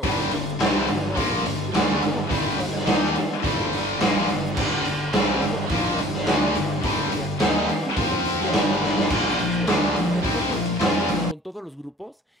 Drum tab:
CC |----------------|----------------|x---------------|----------------|
HH |o-o-o-o-o-o-o-o-|o-o-o-o-o-o-o-o-|--o-o-o-o-o-o-o-|o-o-o-o-o-o-o---|
SD |----o-------o---|---oo-------o---|----o------oo---|----o------oo-oo|
BD |o-------o-------|o-------o-------|o-------o-------|o-------o-------|

CC |x---------------|
HH |--o-o-o-o-o-o-o-|
SD |----o-------o---|
BD |o-------o-------|